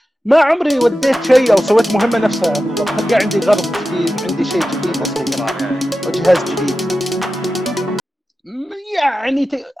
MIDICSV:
0, 0, Header, 1, 5, 480
1, 0, Start_track
1, 0, Key_signature, 3, "minor"
1, 0, Tempo, 434783
1, 776, Time_signature, 4, 2, 24, 8
1, 8832, End_track
2, 0, Start_track
2, 0, Title_t, "Digital synth lead"
2, 0, Program_c, 0, 84
2, 776, Note_on_c, 0, 74, 92
2, 879, Note_off_c, 0, 74, 0
2, 897, Note_on_c, 0, 64, 60
2, 999, Note_off_c, 0, 64, 0
2, 1015, Note_on_c, 0, 64, 59
2, 1118, Note_off_c, 0, 64, 0
2, 1138, Note_on_c, 0, 71, 88
2, 1240, Note_off_c, 0, 71, 0
2, 1259, Note_on_c, 0, 64, 59
2, 1360, Note_off_c, 0, 64, 0
2, 1377, Note_on_c, 0, 64, 61
2, 1479, Note_off_c, 0, 64, 0
2, 1496, Note_on_c, 0, 71, 94
2, 1599, Note_off_c, 0, 71, 0
2, 1617, Note_on_c, 0, 64, 61
2, 1719, Note_off_c, 0, 64, 0
2, 1737, Note_on_c, 0, 64, 58
2, 1839, Note_off_c, 0, 64, 0
2, 1856, Note_on_c, 0, 74, 87
2, 1959, Note_off_c, 0, 74, 0
2, 1974, Note_on_c, 0, 64, 61
2, 2078, Note_off_c, 0, 64, 0
2, 2097, Note_on_c, 0, 64, 61
2, 2199, Note_off_c, 0, 64, 0
2, 2217, Note_on_c, 0, 71, 87
2, 2319, Note_off_c, 0, 71, 0
2, 2337, Note_on_c, 0, 64, 59
2, 2440, Note_off_c, 0, 64, 0
2, 2458, Note_on_c, 0, 64, 59
2, 2560, Note_off_c, 0, 64, 0
2, 2578, Note_on_c, 0, 64, 59
2, 2680, Note_off_c, 0, 64, 0
2, 2698, Note_on_c, 0, 71, 92
2, 2800, Note_off_c, 0, 71, 0
2, 2818, Note_on_c, 0, 64, 62
2, 2920, Note_off_c, 0, 64, 0
2, 2936, Note_on_c, 0, 64, 61
2, 3039, Note_off_c, 0, 64, 0
2, 3056, Note_on_c, 0, 68, 89
2, 3159, Note_off_c, 0, 68, 0
2, 3177, Note_on_c, 0, 64, 59
2, 3279, Note_off_c, 0, 64, 0
2, 3295, Note_on_c, 0, 64, 60
2, 3399, Note_off_c, 0, 64, 0
2, 3417, Note_on_c, 0, 68, 92
2, 3519, Note_off_c, 0, 68, 0
2, 3536, Note_on_c, 0, 64, 60
2, 3639, Note_off_c, 0, 64, 0
2, 3655, Note_on_c, 0, 64, 59
2, 3758, Note_off_c, 0, 64, 0
2, 3775, Note_on_c, 0, 71, 86
2, 3878, Note_off_c, 0, 71, 0
2, 3896, Note_on_c, 0, 64, 60
2, 3999, Note_off_c, 0, 64, 0
2, 4015, Note_on_c, 0, 64, 58
2, 4118, Note_off_c, 0, 64, 0
2, 4135, Note_on_c, 0, 68, 90
2, 4238, Note_off_c, 0, 68, 0
2, 4256, Note_on_c, 0, 64, 59
2, 4359, Note_off_c, 0, 64, 0
2, 4378, Note_on_c, 0, 64, 61
2, 4480, Note_off_c, 0, 64, 0
2, 4496, Note_on_c, 0, 64, 60
2, 4599, Note_off_c, 0, 64, 0
2, 4615, Note_on_c, 0, 69, 96
2, 4718, Note_off_c, 0, 69, 0
2, 4735, Note_on_c, 0, 61, 62
2, 4838, Note_off_c, 0, 61, 0
2, 4857, Note_on_c, 0, 61, 59
2, 4959, Note_off_c, 0, 61, 0
2, 4977, Note_on_c, 0, 66, 86
2, 5079, Note_off_c, 0, 66, 0
2, 5096, Note_on_c, 0, 61, 60
2, 5199, Note_off_c, 0, 61, 0
2, 5216, Note_on_c, 0, 61, 61
2, 5319, Note_off_c, 0, 61, 0
2, 5336, Note_on_c, 0, 66, 90
2, 5439, Note_off_c, 0, 66, 0
2, 5454, Note_on_c, 0, 61, 59
2, 5558, Note_off_c, 0, 61, 0
2, 5575, Note_on_c, 0, 61, 60
2, 5678, Note_off_c, 0, 61, 0
2, 5695, Note_on_c, 0, 69, 89
2, 5798, Note_off_c, 0, 69, 0
2, 5814, Note_on_c, 0, 61, 63
2, 5918, Note_off_c, 0, 61, 0
2, 5935, Note_on_c, 0, 61, 58
2, 6038, Note_off_c, 0, 61, 0
2, 6055, Note_on_c, 0, 66, 88
2, 6158, Note_off_c, 0, 66, 0
2, 6174, Note_on_c, 0, 61, 59
2, 6278, Note_off_c, 0, 61, 0
2, 6294, Note_on_c, 0, 61, 62
2, 6398, Note_off_c, 0, 61, 0
2, 6416, Note_on_c, 0, 61, 60
2, 6519, Note_off_c, 0, 61, 0
2, 6536, Note_on_c, 0, 73, 94
2, 6639, Note_off_c, 0, 73, 0
2, 6657, Note_on_c, 0, 66, 60
2, 6759, Note_off_c, 0, 66, 0
2, 6777, Note_on_c, 0, 66, 62
2, 6879, Note_off_c, 0, 66, 0
2, 6896, Note_on_c, 0, 69, 88
2, 6999, Note_off_c, 0, 69, 0
2, 7017, Note_on_c, 0, 66, 60
2, 7119, Note_off_c, 0, 66, 0
2, 7136, Note_on_c, 0, 66, 59
2, 7239, Note_off_c, 0, 66, 0
2, 7255, Note_on_c, 0, 68, 94
2, 7358, Note_off_c, 0, 68, 0
2, 7375, Note_on_c, 0, 66, 62
2, 7478, Note_off_c, 0, 66, 0
2, 7495, Note_on_c, 0, 66, 61
2, 7598, Note_off_c, 0, 66, 0
2, 7617, Note_on_c, 0, 66, 91
2, 7719, Note_off_c, 0, 66, 0
2, 7736, Note_on_c, 0, 66, 63
2, 7839, Note_off_c, 0, 66, 0
2, 7856, Note_on_c, 0, 66, 59
2, 7959, Note_off_c, 0, 66, 0
2, 7978, Note_on_c, 0, 66, 88
2, 8080, Note_off_c, 0, 66, 0
2, 8098, Note_on_c, 0, 66, 60
2, 8200, Note_off_c, 0, 66, 0
2, 8217, Note_on_c, 0, 66, 60
2, 8319, Note_off_c, 0, 66, 0
2, 8337, Note_on_c, 0, 66, 59
2, 8439, Note_off_c, 0, 66, 0
2, 8456, Note_on_c, 0, 74, 96
2, 8559, Note_off_c, 0, 74, 0
2, 8575, Note_on_c, 0, 66, 61
2, 8679, Note_off_c, 0, 66, 0
2, 8697, Note_on_c, 0, 66, 60
2, 8799, Note_off_c, 0, 66, 0
2, 8832, End_track
3, 0, Start_track
3, 0, Title_t, "Synth pluck"
3, 0, Program_c, 1, 84
3, 774, Note_on_c, 1, 74, 91
3, 878, Note_off_c, 1, 74, 0
3, 894, Note_on_c, 1, 64, 60
3, 998, Note_off_c, 1, 64, 0
3, 1014, Note_on_c, 1, 64, 60
3, 1118, Note_off_c, 1, 64, 0
3, 1134, Note_on_c, 1, 71, 89
3, 1238, Note_off_c, 1, 71, 0
3, 1254, Note_on_c, 1, 64, 59
3, 1358, Note_off_c, 1, 64, 0
3, 1374, Note_on_c, 1, 64, 58
3, 1478, Note_off_c, 1, 64, 0
3, 1494, Note_on_c, 1, 71, 91
3, 1598, Note_off_c, 1, 71, 0
3, 1615, Note_on_c, 1, 64, 60
3, 1719, Note_off_c, 1, 64, 0
3, 1735, Note_on_c, 1, 64, 60
3, 1839, Note_off_c, 1, 64, 0
3, 1855, Note_on_c, 1, 74, 90
3, 1958, Note_off_c, 1, 74, 0
3, 1975, Note_on_c, 1, 64, 58
3, 2078, Note_off_c, 1, 64, 0
3, 2095, Note_on_c, 1, 64, 56
3, 2198, Note_off_c, 1, 64, 0
3, 2215, Note_on_c, 1, 71, 91
3, 2319, Note_off_c, 1, 71, 0
3, 2334, Note_on_c, 1, 64, 60
3, 2438, Note_off_c, 1, 64, 0
3, 2454, Note_on_c, 1, 64, 58
3, 2558, Note_off_c, 1, 64, 0
3, 2576, Note_on_c, 1, 64, 61
3, 2679, Note_off_c, 1, 64, 0
3, 2697, Note_on_c, 1, 71, 92
3, 2799, Note_off_c, 1, 71, 0
3, 2816, Note_on_c, 1, 64, 60
3, 2919, Note_off_c, 1, 64, 0
3, 2936, Note_on_c, 1, 64, 60
3, 3039, Note_off_c, 1, 64, 0
3, 3057, Note_on_c, 1, 68, 92
3, 3159, Note_off_c, 1, 68, 0
3, 3175, Note_on_c, 1, 64, 59
3, 3278, Note_off_c, 1, 64, 0
3, 3297, Note_on_c, 1, 64, 60
3, 3400, Note_off_c, 1, 64, 0
3, 3415, Note_on_c, 1, 68, 90
3, 3518, Note_off_c, 1, 68, 0
3, 3535, Note_on_c, 1, 64, 61
3, 3638, Note_off_c, 1, 64, 0
3, 3655, Note_on_c, 1, 64, 61
3, 3758, Note_off_c, 1, 64, 0
3, 3774, Note_on_c, 1, 71, 90
3, 3878, Note_off_c, 1, 71, 0
3, 3893, Note_on_c, 1, 64, 59
3, 3997, Note_off_c, 1, 64, 0
3, 4016, Note_on_c, 1, 64, 57
3, 4119, Note_off_c, 1, 64, 0
3, 4136, Note_on_c, 1, 68, 90
3, 4239, Note_off_c, 1, 68, 0
3, 4254, Note_on_c, 1, 64, 60
3, 4358, Note_off_c, 1, 64, 0
3, 4375, Note_on_c, 1, 64, 59
3, 4478, Note_off_c, 1, 64, 0
3, 4497, Note_on_c, 1, 64, 60
3, 4599, Note_off_c, 1, 64, 0
3, 4614, Note_on_c, 1, 69, 96
3, 4718, Note_off_c, 1, 69, 0
3, 4735, Note_on_c, 1, 61, 62
3, 4838, Note_off_c, 1, 61, 0
3, 4856, Note_on_c, 1, 61, 64
3, 4959, Note_off_c, 1, 61, 0
3, 4977, Note_on_c, 1, 66, 93
3, 5079, Note_off_c, 1, 66, 0
3, 5098, Note_on_c, 1, 61, 61
3, 5200, Note_off_c, 1, 61, 0
3, 5217, Note_on_c, 1, 61, 61
3, 5319, Note_off_c, 1, 61, 0
3, 5337, Note_on_c, 1, 66, 86
3, 5439, Note_off_c, 1, 66, 0
3, 5459, Note_on_c, 1, 61, 60
3, 5560, Note_off_c, 1, 61, 0
3, 5577, Note_on_c, 1, 61, 62
3, 5679, Note_off_c, 1, 61, 0
3, 5696, Note_on_c, 1, 69, 89
3, 5799, Note_off_c, 1, 69, 0
3, 5817, Note_on_c, 1, 61, 60
3, 5919, Note_off_c, 1, 61, 0
3, 5937, Note_on_c, 1, 61, 58
3, 6039, Note_off_c, 1, 61, 0
3, 6056, Note_on_c, 1, 66, 89
3, 6159, Note_off_c, 1, 66, 0
3, 6178, Note_on_c, 1, 61, 61
3, 6280, Note_off_c, 1, 61, 0
3, 6297, Note_on_c, 1, 61, 61
3, 6399, Note_off_c, 1, 61, 0
3, 6416, Note_on_c, 1, 61, 61
3, 6519, Note_off_c, 1, 61, 0
3, 6536, Note_on_c, 1, 73, 90
3, 6639, Note_off_c, 1, 73, 0
3, 6657, Note_on_c, 1, 66, 63
3, 6759, Note_off_c, 1, 66, 0
3, 6777, Note_on_c, 1, 66, 63
3, 6879, Note_off_c, 1, 66, 0
3, 6896, Note_on_c, 1, 69, 90
3, 6999, Note_off_c, 1, 69, 0
3, 7016, Note_on_c, 1, 66, 61
3, 7119, Note_off_c, 1, 66, 0
3, 7136, Note_on_c, 1, 66, 59
3, 7239, Note_off_c, 1, 66, 0
3, 7257, Note_on_c, 1, 68, 88
3, 7359, Note_off_c, 1, 68, 0
3, 7377, Note_on_c, 1, 66, 60
3, 7479, Note_off_c, 1, 66, 0
3, 7496, Note_on_c, 1, 66, 60
3, 7599, Note_off_c, 1, 66, 0
3, 7614, Note_on_c, 1, 66, 89
3, 7718, Note_off_c, 1, 66, 0
3, 7734, Note_on_c, 1, 66, 58
3, 7838, Note_off_c, 1, 66, 0
3, 7855, Note_on_c, 1, 66, 58
3, 7958, Note_off_c, 1, 66, 0
3, 7975, Note_on_c, 1, 66, 90
3, 8078, Note_off_c, 1, 66, 0
3, 8096, Note_on_c, 1, 66, 59
3, 8199, Note_off_c, 1, 66, 0
3, 8214, Note_on_c, 1, 66, 59
3, 8318, Note_off_c, 1, 66, 0
3, 8335, Note_on_c, 1, 66, 62
3, 8438, Note_off_c, 1, 66, 0
3, 8454, Note_on_c, 1, 74, 94
3, 8558, Note_off_c, 1, 74, 0
3, 8575, Note_on_c, 1, 66, 61
3, 8678, Note_off_c, 1, 66, 0
3, 8694, Note_on_c, 1, 66, 60
3, 8798, Note_off_c, 1, 66, 0
3, 8832, End_track
4, 0, Start_track
4, 0, Title_t, "Synth arpeggio sound"
4, 0, Program_c, 2, 84
4, 8456, Note_on_c, 2, 59, 99
4, 8522, Note_off_c, 2, 59, 0
4, 8575, Note_on_c, 2, 71, 97
4, 8641, Note_off_c, 2, 71, 0
4, 8696, Note_on_c, 2, 57, 73
4, 8762, Note_off_c, 2, 57, 0
4, 8832, End_track
5, 0, Start_track
5, 0, Title_t, "Drums"
5, 776, Note_on_c, 9, 42, 75
5, 886, Note_off_c, 9, 42, 0
5, 895, Note_on_c, 9, 42, 47
5, 1006, Note_off_c, 9, 42, 0
5, 1136, Note_on_c, 9, 42, 46
5, 1246, Note_off_c, 9, 42, 0
5, 1256, Note_on_c, 9, 39, 111
5, 1256, Note_on_c, 9, 42, 75
5, 1366, Note_off_c, 9, 39, 0
5, 1366, Note_off_c, 9, 42, 0
5, 1376, Note_on_c, 9, 42, 48
5, 1486, Note_off_c, 9, 42, 0
5, 1495, Note_on_c, 9, 42, 34
5, 1606, Note_off_c, 9, 42, 0
5, 1614, Note_on_c, 9, 42, 48
5, 1725, Note_off_c, 9, 42, 0
5, 1735, Note_on_c, 9, 42, 72
5, 1846, Note_off_c, 9, 42, 0
5, 1855, Note_on_c, 9, 42, 48
5, 1966, Note_off_c, 9, 42, 0
5, 1976, Note_on_c, 9, 42, 46
5, 2035, Note_off_c, 9, 42, 0
5, 2035, Note_on_c, 9, 42, 56
5, 2096, Note_off_c, 9, 42, 0
5, 2096, Note_on_c, 9, 42, 49
5, 2206, Note_off_c, 9, 42, 0
5, 2215, Note_on_c, 9, 39, 107
5, 2215, Note_on_c, 9, 42, 72
5, 2326, Note_off_c, 9, 39, 0
5, 2326, Note_off_c, 9, 42, 0
5, 2335, Note_on_c, 9, 42, 48
5, 2446, Note_off_c, 9, 42, 0
5, 2576, Note_on_c, 9, 42, 49
5, 2686, Note_off_c, 9, 42, 0
5, 2696, Note_on_c, 9, 42, 72
5, 2806, Note_off_c, 9, 42, 0
5, 2816, Note_on_c, 9, 42, 45
5, 2926, Note_off_c, 9, 42, 0
5, 3056, Note_on_c, 9, 42, 48
5, 3166, Note_off_c, 9, 42, 0
5, 3176, Note_on_c, 9, 39, 113
5, 3176, Note_on_c, 9, 42, 71
5, 3286, Note_off_c, 9, 39, 0
5, 3286, Note_off_c, 9, 42, 0
5, 3295, Note_on_c, 9, 42, 49
5, 3406, Note_off_c, 9, 42, 0
5, 3415, Note_on_c, 9, 42, 33
5, 3526, Note_off_c, 9, 42, 0
5, 3536, Note_on_c, 9, 42, 48
5, 3646, Note_off_c, 9, 42, 0
5, 3655, Note_on_c, 9, 42, 72
5, 3766, Note_off_c, 9, 42, 0
5, 3776, Note_on_c, 9, 42, 47
5, 3887, Note_off_c, 9, 42, 0
5, 3897, Note_on_c, 9, 42, 44
5, 3957, Note_off_c, 9, 42, 0
5, 3957, Note_on_c, 9, 42, 57
5, 4017, Note_off_c, 9, 42, 0
5, 4017, Note_on_c, 9, 42, 48
5, 4127, Note_off_c, 9, 42, 0
5, 4137, Note_on_c, 9, 39, 107
5, 4137, Note_on_c, 9, 42, 68
5, 4247, Note_off_c, 9, 39, 0
5, 4247, Note_off_c, 9, 42, 0
5, 4257, Note_on_c, 9, 42, 45
5, 4367, Note_off_c, 9, 42, 0
5, 4497, Note_on_c, 9, 42, 47
5, 4607, Note_off_c, 9, 42, 0
5, 4617, Note_on_c, 9, 42, 71
5, 4727, Note_off_c, 9, 42, 0
5, 4736, Note_on_c, 9, 42, 44
5, 4846, Note_off_c, 9, 42, 0
5, 4976, Note_on_c, 9, 42, 46
5, 5086, Note_off_c, 9, 42, 0
5, 5096, Note_on_c, 9, 39, 110
5, 5096, Note_on_c, 9, 42, 73
5, 5206, Note_off_c, 9, 39, 0
5, 5206, Note_off_c, 9, 42, 0
5, 5216, Note_on_c, 9, 42, 45
5, 5326, Note_off_c, 9, 42, 0
5, 5336, Note_on_c, 9, 42, 32
5, 5446, Note_off_c, 9, 42, 0
5, 5457, Note_on_c, 9, 42, 46
5, 5567, Note_off_c, 9, 42, 0
5, 5576, Note_on_c, 9, 42, 67
5, 5686, Note_off_c, 9, 42, 0
5, 5696, Note_on_c, 9, 42, 43
5, 5806, Note_off_c, 9, 42, 0
5, 5815, Note_on_c, 9, 42, 42
5, 5875, Note_off_c, 9, 42, 0
5, 5875, Note_on_c, 9, 42, 56
5, 5935, Note_off_c, 9, 42, 0
5, 5935, Note_on_c, 9, 42, 44
5, 6045, Note_off_c, 9, 42, 0
5, 6055, Note_on_c, 9, 39, 110
5, 6055, Note_on_c, 9, 42, 69
5, 6165, Note_off_c, 9, 39, 0
5, 6165, Note_off_c, 9, 42, 0
5, 6176, Note_on_c, 9, 42, 44
5, 6286, Note_off_c, 9, 42, 0
5, 6417, Note_on_c, 9, 42, 45
5, 6527, Note_off_c, 9, 42, 0
5, 6536, Note_on_c, 9, 42, 69
5, 6646, Note_off_c, 9, 42, 0
5, 6656, Note_on_c, 9, 42, 43
5, 6767, Note_off_c, 9, 42, 0
5, 6777, Note_on_c, 9, 42, 31
5, 6887, Note_off_c, 9, 42, 0
5, 6897, Note_on_c, 9, 42, 44
5, 7007, Note_off_c, 9, 42, 0
5, 7017, Note_on_c, 9, 39, 106
5, 7017, Note_on_c, 9, 42, 68
5, 7128, Note_off_c, 9, 39, 0
5, 7128, Note_off_c, 9, 42, 0
5, 7137, Note_on_c, 9, 42, 45
5, 7247, Note_off_c, 9, 42, 0
5, 7257, Note_on_c, 9, 42, 30
5, 7367, Note_off_c, 9, 42, 0
5, 7377, Note_on_c, 9, 42, 44
5, 7487, Note_off_c, 9, 42, 0
5, 7497, Note_on_c, 9, 42, 68
5, 7607, Note_off_c, 9, 42, 0
5, 7617, Note_on_c, 9, 42, 44
5, 7727, Note_off_c, 9, 42, 0
5, 7737, Note_on_c, 9, 42, 40
5, 7797, Note_off_c, 9, 42, 0
5, 7797, Note_on_c, 9, 42, 54
5, 7857, Note_off_c, 9, 42, 0
5, 7857, Note_on_c, 9, 42, 45
5, 7968, Note_off_c, 9, 42, 0
5, 7977, Note_on_c, 9, 39, 103
5, 7977, Note_on_c, 9, 42, 68
5, 8088, Note_off_c, 9, 39, 0
5, 8088, Note_off_c, 9, 42, 0
5, 8097, Note_on_c, 9, 42, 43
5, 8208, Note_off_c, 9, 42, 0
5, 8218, Note_on_c, 9, 42, 30
5, 8328, Note_off_c, 9, 42, 0
5, 8337, Note_on_c, 9, 42, 44
5, 8448, Note_off_c, 9, 42, 0
5, 8458, Note_on_c, 9, 42, 71
5, 8568, Note_off_c, 9, 42, 0
5, 8577, Note_on_c, 9, 42, 42
5, 8687, Note_off_c, 9, 42, 0
5, 8832, End_track
0, 0, End_of_file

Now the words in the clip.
ما عمري وديت شيء أو سويت مهمة نفسها بالضبط. تلقى عندي غرض جديد عندي شيء جديد أسويه. تكرار يعني. أو جهاز جديد. يعني ت...